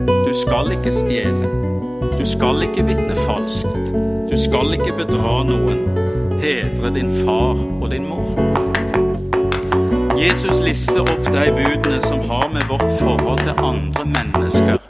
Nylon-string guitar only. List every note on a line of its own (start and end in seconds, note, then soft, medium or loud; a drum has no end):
0.00 0.65 B2 medium
0.00 0.26 B3 medium
0.08 0.46 B4 medium
0.27 0.63 B3 medium
0.47 0.65 D5 medium
0.66 2.20 B2 medium
0.66 0.86 C#5 medium
0.85 1.22 B3 medium
0.85 1.24 B4 medium
0.96 1.06 A4 medium
1.06 1.63 G#4 medium
1.23 1.81 B3 medium
1.23 1.43 F#4 medium
1.44 2.01 B4 medium
1.63 2.12 D4 soft
1.82 2.18 B3 medium
2.02 2.21 F#4 medium
2.12 2.79 E4 medium
2.21 3.73 F#2 medium
2.21 2.39 A3 soft
2.39 2.77 A3 medium
2.39 2.88 F#4 medium
2.61 2.96 G#4 medium
2.78 3.34 A3 medium
2.88 3.16 A4 medium
2.98 3.55 G#4 medium
3.17 3.36 B4 medium
3.36 3.72 A3 medium
3.36 3.64 C#5 medium
3.64 3.74 B4 medium
3.74 4.90 F#2 medium
3.74 4.79 A4 medium
3.94 4.31 A3 medium
4.32 5.26 A3 medium
4.52 5.18 G#4 medium
4.71 5.27 C#4 soft
4.80 4.89 B4 medium
4.89 5.09 G#2 medium
4.89 5.08 C#5 medium
5.09 5.28 A2 medium
5.09 5.28 F#4 medium
5.18 5.86 E4 medium
5.28 6.82 B2 medium
5.47 5.86 F#3 medium
5.47 5.67 F#4 medium
5.67 5.96 G#4 medium
5.87 6.44 F#3 medium
5.96 6.31 A4 medium
6.06 6.81 D4 soft
6.31 6.45 G#4 medium
6.45 7.02 F#3 medium
6.45 6.63 F#4 medium
6.63 6.83 G#4 medium
6.83 9.91 F#2 medium
6.83 8.37 F#4 medium
7.02 7.39 F#3 medium
7.40 7.97 F#3 medium
7.61 8.36 C#4 soft
7.98 8.35 F#3 medium
8.18 8.36 A3 soft
8.36 8.55 C#3 medium
8.36 8.55 E3 medium
8.36 8.56 A3 medium
8.36 8.56 C#4 medium
8.36 8.55 F#4 medium
8.56 8.75 A3 soft
8.56 8.75 C#4 medium
8.56 8.75 F#4 medium
8.75 8.94 E3 medium
8.75 8.94 A3 medium
8.75 8.94 C#4 medium
8.75 8.93 F#4 medium
8.94 9.13 A3 soft
8.94 9.14 C#4 soft
8.94 9.13 F#4 medium
9.14 muted nylon-string guitar stroke medium
9.33 9.72 A3 soft
9.33 9.71 C#4 medium
9.33 9.70 F#4 medium
9.72 9.91 A3 soft
9.72 9.91 C#4 medium
9.72 9.90 F#4 medium
9.90 10.09 B2 medium
9.90 10.10 F#3 medium
9.90 10.10 B3 medium
9.90 10.10 D4 medium
9.90 10.09 F#4 medium
10.10 10.28 B3 soft
10.10 10.29 D4 medium
10.10 10.29 F#4 medium
10.29 10.48 F#3 medium
10.29 10.48 B3 medium
10.29 10.48 D4 medium
10.29 10.48 F#4 medium
10.49 10.67 B3 soft
10.49 10.68 D4 medium
10.49 10.67 F#4 medium
10.68 muted nylon-string guitar stroke medium
10.88 11.26 B3 soft
10.88 11.26 D4 soft
10.88 11.25 F#4 medium
11.26 11.45 B3 soft
11.26 11.45 D4 medium
11.26 11.45 F#4 medium
11.45 11.64 B2 medium
11.45 11.64 E3 medium
11.45 11.64 A3 medium
11.45 11.64 E4 medium
11.45 11.64 A4 medium
11.65 11.83 A3 soft
11.65 11.84 E4 medium
11.65 11.83 A4 medium
11.84 12.02 E3 medium
11.84 12.03 A3 medium
11.84 12.03 E4 medium
11.84 12.02 A4 medium
12.03 12.22 A3 soft
12.03 12.22 E4 medium
12.03 12.22 A4 soft
12.23 muted nylon-string guitar stroke medium
12.80 12.99 A3 medium
12.80 12.99 E4 medium
12.80 12.99 A4 medium
13.00 13.18 D3 medium
13.00 13.18 F#3 medium
13.00 13.19 A3 medium
13.00 13.18 E4 medium
13.00 13.18 F#4 medium
13.19 13.38 A3 soft
13.19 13.38 E4 medium
13.19 13.37 F#4 soft
13.38 13.57 F#3 medium
13.38 13.57 A3 medium
13.38 13.57 E4 medium
13.38 13.56 F#4 medium
13.57 13.76 A3 soft
13.57 13.76 E4 soft
13.57 13.76 F#4 medium
13.76 muted nylon-string guitar stroke medium
14.34 14.53 A3 soft
14.34 14.53 E4 soft
14.34 14.53 F#4 medium
14.53 14.72 C#3 medium
14.53 14.72 E3 medium
14.53 14.72 A3 loud
14.53 14.73 C#4 loud
14.53 14.72 F#4 medium
14.73 14.78 C#4 medium
14.73 14.78 F#4 medium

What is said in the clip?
Du skal ikke stjele. Du skal ikke vitne falskt. Du skal ikke bedra noen. Hedre din far og din mor.' Jesus lister opp de budene som har med vårt forhold til andre mennesker